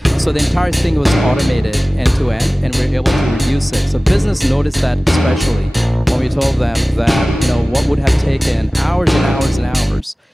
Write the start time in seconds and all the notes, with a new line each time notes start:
0.05 B0, kick, closed hi-hat
0.39 B0, closed hi-hat
0.72 B0, closed hi-hat
1.05 A1, kick, snare, closed hi-hat
1.39 B0, closed hi-hat
1.73 F#1, closed hi-hat
2.06 F#1, kick, closed hi-hat
2.40 F#1, closed hi-hat
2.73 F#1, closed hi-hat
3.06 F#1, kick, snare, closed hi-hat
3.39 F#1, closed hi-hat
3.73 F#1, closed hi-hat
4.06 F#1, kick, closed hi-hat
4.40 F#1, closed hi-hat
4.74 F#1, closed hi-hat
5.07 E2, kick, snare, closed hi-hat
5.40 F#1, closed hi-hat
5.74 A#1, closed hi-hat
6.07 B0, kick, closed hi-hat
6.41 B0, closed hi-hat
6.74 B0, closed hi-hat
7.07 B0, kick, snare, closed hi-hat
7.40 B0, closed hi-hat
7.73 B0, closed hi-hat
8.07 B0, kick, closed hi-hat
8.39 B0, closed hi-hat
8.73 B0, closed hi-hat
9.07 A1, kick, snare, closed hi-hat
9.40 B0, closed hi-hat
9.72 G1, closed hi-hat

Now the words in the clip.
So the entire thing was automated end to end, and we are able to reduce it. So business noticed that especially when we told them that you know what would have taken hours and hours and hours